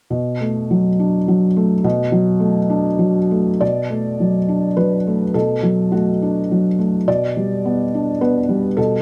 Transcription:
felt piano
0.10 B2
0.41 A3
0.71 F#3
0.99 D4
1.28 F#3
1.57 A3
1.84 B2
2.12 F#3
2.40 A3
2.70 D4
2.99 F#3
3.31 A3
3.61 B2 D5
3.90 A3
4.20 F#3
4.49 D4
4.77 F#3 B4
5.07 A3
5.34 B2 A4
5.63 F#3
5.92 A3 F#4
6.22 D4
6.51 F#3
6.79 A3
7.08 B2 D5
7.37 G3
7.65 B3
7.94 D4
8.21 B3 B4
8.49 G3
8.77 B2 A4

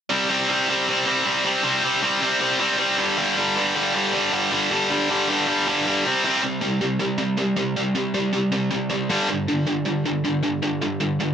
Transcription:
distorted electric guitar
0.10 C3 G3 C4
0.30 C3 G3 C4
0.49 C3 G3 C4
0.69 C3 G3 C4
0.88 C3 G3 C4
1.06 C3 G3 C4
1.25 C3 G3 C4
1.45 C3 G3 C4
1.63 C3 G3 C4
1.83 C3 G3 C4
2.01 C3 G3 C4
2.21 C3 G3 C4
2.40 C3 G3 C4
2.59 C3 G3 C4
2.78 C3 G3 C4
2.97 G2 D3 G3
3.17 G2 D3 G3
3.36 G2 D3 G3
3.56 G2 D3 G3
3.75 G2 D3 G3
3.94 G2 D3 G3
4.13 G2 D3 G3
4.32 G2 D3 G3
4.52 G2 D3 G3
4.71 G2 D3 G3
4.90 G2 D3 G3
5.10 G2 D3 G3
5.29 G2 D3 G3
5.48 G2 D3 G3
5.67 G2 D3 G3
5.85 G2 D3 G3
6.05 C3 G3 C4
6.24 C3 G3 C4
6.42 C3 G3
6.61 C3 G3
6.81 C3 G3
7.00 C3 G3
7.18 C3 G3
7.38 C3 G3
7.57 C3 G3
7.76 C3 G3
7.95 C3 G3
8.14 C3 G3
8.33 C3 G3
8.52 C3 G3
8.71 C3 G3
8.90 C3 G3
9.10 G2 D3 G3
9.29 G2 D3
9.48 G2 D3
9.67 G2 D3
9.86 G2 D3
10.06 G2 D3
10.24 G2 D3
10.43 G2 D3
10.62 G2 D3
10.81 G2 D3
11.00 G2 D3
11.20 G2 D3

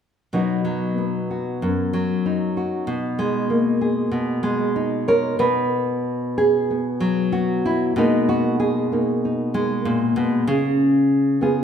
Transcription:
nylon-string guitar
0.33 B2 F#3 B3 D#4 F#4
0.65 F#3
0.98 B3
1.31 F#4
1.62 F#2
1.93 F#3
2.26 D#4
2.57 F#4
2.87 B2
3.19 G#3
3.50 A#3
3.81 G#4
4.12 B2
4.43 G#3
4.76 D#4
5.08 A#4 C#5
5.39 B2 B4
6.38 G#4
6.71 B3
7.00 F#3
7.32 F#4
7.65 E4
7.96 B2 G#3 A#3 D#4
8.29 F#4
8.60 G#4
8.92 A#3 D#4
9.25 D#4
9.54 G#3
9.85 A#2
10.16 B2
10.47 C#3 G#4
11.41 B3 F4 G#4

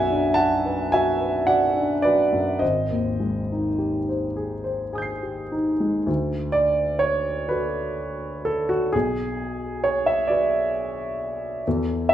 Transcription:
grand piano
Already playing: B1 F#2 F#3 D5 E5 F#5 G#5
0.10 D4
0.34 F#4 F#5 A5
0.66 B4
0.92 F#4 E5 G#5
1.20 B4
1.47 F#4 D5 F#5
1.76 D4
2.02 F#3 B4 D5
2.33 F#2
2.59 G#1 C5 D#5
2.91 D#2
3.20 G#3
3.52 D#4
3.78 G4
4.09 C5
4.36 G#4
4.64 C5
4.93 G#4 G#5 D#6
4.98 G6
5.02 C7
5.23 G4
5.52 D#4
5.80 G#3
6.06 D2
6.52 D5
6.99 C#5
7.49 F#4 A4 B4
8.45 A4
8.69 F#4
8.93 B1 G#4
9.84 C#5
10.06 E5
10.27 F#4 B4 D5
11.67 E2 F#4 A4
12.09 E5

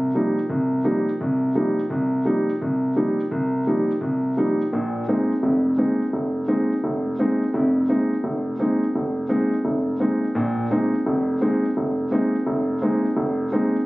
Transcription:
grand piano
0.14 F3 G3 A#3 D#4
0.50 C2
0.84 F3 G3 A#3 D#4
1.21 C2
1.55 F3 G3 A#3 D#4
1.90 C2
2.25 F3 G3 A#3 D#4
2.62 C2
2.96 F3 G3 A#3 D#4
3.31 C2
3.67 F3 G3 A#3 D#4
4.01 C2
4.37 F3 G3 A#3 D#4
4.73 A#1 A#2
5.08 G#3 A#3 C4 D#4
5.43 F1 F2
5.78 G#3 A#3 C4 D#4
6.13 F1
6.48 G#3 A#3 C4 D#4
6.84 F1
7.19 G#3 A#3 C4 D#4
7.54 F1 F2
7.89 G#3 A#3 C4 D#4
8.24 F1
8.59 G#3 A#3 C4 D#4
8.96 F1
9.29 G#3 A#3 C4 D#4
9.65 F1
10.00 G#3 A#3 C4 D#4
10.35 A#1 A#2
10.71 G#3 A#3 C4 D#4
11.06 F1 F2
11.41 G#3 A#3 C4 D#4
11.77 F1
12.11 G#3 A#3 C4 D#4
12.47 F1
12.82 G#3 A#3 C4 D#4
13.17 F1
13.52 G#3 A#3 C4 D#4

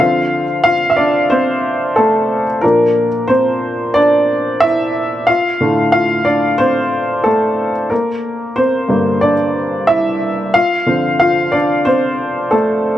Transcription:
upright piano
0.00 D3 F3 C4 F4 F5
0.64 F4 F5
0.90 E5
0.96 D4 D5
1.30 C4 C5
1.96 A3 A4
2.61 A#2 F3 A#3 D4 A#4
3.28 C4 C5
3.94 D4 D5
4.60 E4 E5
5.27 F4 F5
5.60 A2 D3 A3
5.92 F4 F5
6.25 D4 D5
6.58 C4 C5
7.24 A3 A4
7.90 A#3 A#4
8.56 C4 C5
8.89 G2 D3 A#3
9.21 D4 D5
9.87 E4 E5
10.54 F4 F5
10.86 D3 F3 C4
11.20 F4 F5
11.52 D4 D5
11.85 C4 C5
12.51 A3 A4

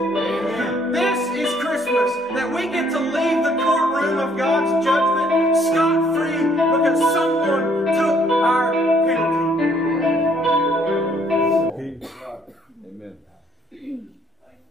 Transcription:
clean electric guitar
Already playing: G3 E4 B4
0.15 D5
0.58 B3
1.00 B4
1.44 D5
1.87 B4
2.29 A2
2.72 C4
3.16 E4
3.58 C5
4.01 G3
4.44 E4
4.86 C5
5.30 E4
5.72 E3
6.15 D4
6.58 E4
7.01 B4
7.43 G3
7.86 E4
8.29 B4
8.73 E4
9.16 E3
9.59 D4
10.02 E4
10.44 B4
10.87 G3
11.30 E4

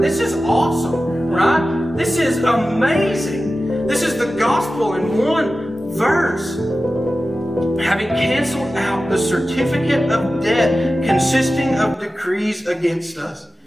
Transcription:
felt piano
Already playing: E2 G4
0.10 E3
0.24 B3
0.35 E4
0.47 B2 A4
0.59 E3
0.71 B3
0.82 E4
0.93 B4
1.07 E3
1.20 B3
1.31 E4
1.43 E2 G4
1.57 E3
1.70 B3
1.81 E4
1.94 B2 A4
2.08 E3
2.20 B3
2.31 E4
2.43 B4
2.56 E3
2.69 B3
2.83 E4
2.94 D2 D5
3.20 D4
3.32 G4
3.45 A2
3.59 A3
3.70 D4 C5
3.84 G4
3.95 B4
4.08 A3
4.23 D4
4.35 G4
4.46 D2 B4
4.60 A3
4.74 D4
4.87 G4
5.01 A2 A4
5.17 A3
5.30 D4
5.42 G4
5.67 A3
5.82 D4
5.95 G4
6.07 E2 G4
6.21 G3
6.33 B3
6.45 E4
6.57 B2 A4
6.70 G3 C5
6.84 B3 B4
6.96 E4 C5
7.07 B4
7.21 G3
7.34 B3
7.48 E4
7.57 E2 B4
7.71 G3
7.85 B3
7.98 E4
8.10 B2 E5
8.23 G3
8.37 B3
8.48 E4
8.73 G3
8.85 B3
8.98 E4
9.09 E2 A4
9.25 E3
9.37 C4
9.47 E4
9.60 C3 B4
9.74 E3
9.86 C4
9.97 E4 D5
10.09 C5
10.23 E3
10.34 C4
10.47 E4
10.59 E2 C5
10.71 E3
10.83 C4
10.97 E4
11.09 C3 G5
11.22 E3
11.33 C4
11.44 E4
11.70 E3
11.81 C4

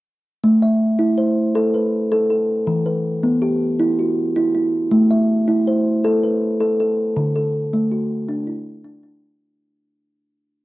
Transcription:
kalimba
0.44 A3
0.62 E5
0.99 E4
1.18 C5
1.55 A4
1.74 B4
2.12 A4
2.30 A4
2.67 E3
2.86 B4
3.23 B3
3.42 G4
3.79 E4
3.99 F#4
4.36 E4
4.55 E4
4.91 A3
5.11 E5
5.48 E4
5.67 C5
6.04 A4
6.23 B4
6.60 A4
6.80 A4
7.17 D3
7.36 A4
7.73 A3
7.91 F#4
8.29 D4
8.47 E4
8.84 D4
9.03 D4

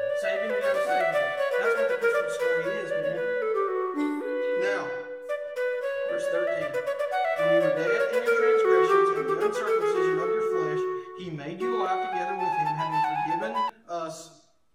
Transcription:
recorder
0.00 C#5
0.10 D5
0.23 E5
0.36 D5
0.50 B4
0.62 C#5
0.75 D5
0.88 F#5
1.01 E5
1.13 D5
1.38 C#5
1.52 B4
1.64 A#4
1.76 C#5
1.89 B4
2.02 A#4
2.14 D5
2.39 B4
2.64 C#5
2.90 D5
3.03 C#5
3.16 B4
3.42 A4
3.55 G4
3.68 F#4
3.95 D4
4.21 B4
5.29 D5
5.56 B4
5.82 C#5
6.09 D5
6.22 C#5
6.35 D5
6.47 E5
6.61 D5
6.74 B4
6.87 C#5
6.99 D5
7.11 F#5
7.25 E5
7.37 D5
7.61 C#5
7.75 B4
7.87 A#4
7.99 C#5
8.13 B4
8.26 A#4
8.39 A4
8.65 F#4
8.89 G4
9.15 A4
9.28 G4
9.40 G#4
9.54 B4
9.67 A4
9.81 G#4
9.94 F#4
10.22 A4
10.50 F#4
11.60 F#4
11.86 F#5
12.13 G#5
12.39 A5
12.52 G#5
12.65 A5
12.78 B5
12.91 A5
13.04 F#5
13.16 G#5
13.29 A5
13.41 C#5
13.55 B5

